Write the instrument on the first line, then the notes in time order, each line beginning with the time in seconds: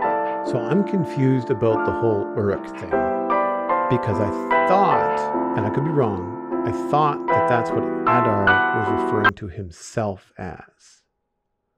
grand piano
0.02 C2 A4 D5 F5 A5
0.45 F3 A3 D4 F4
1.70 F3 A3 D4 F4 F5 A5
1.76 D6 F6
2.52 C2
2.91 G3 B3 E4 G4 C5 E5 G5
3.30 D5 G5 B5 D6
3.69 C5 F5 A5 C6
4.12 G3 B3 E4
4.51 B4 E5 G5 B5
4.91 D2 A4 D5 F5 A5
5.33 F3 C4 E4
6.51 F3 C4 E4
7.28 E2 B4 E5 G5 B5
7.69 G3 B3 E4 F#4
8.07 E5 A5 C6 E6
8.47 F#5 B5 D6 F#6
8.86 G3 B3 E4 F#4
9.24 E6 G6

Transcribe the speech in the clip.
So I'm confused about the whole Uruk thing because I thought, and I could be wrong, I thought that that's what Adar was referring to himself as,